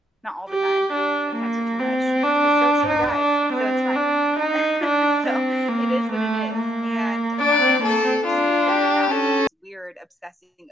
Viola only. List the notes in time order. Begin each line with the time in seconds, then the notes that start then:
0.50 G4
0.93 D4
1.36 A#3
1.80 C4
2.23 D4
2.89 D#4
3.09 D4
3.53 C4
3.96 D4
4.39 D#4
4.84 D4
5.27 C4
5.69 A#3
6.13 A3
6.54 A#3
7.40 D4
7.62 C4
7.82 A#3
8.04 C4
8.25 D4
9.12 C#4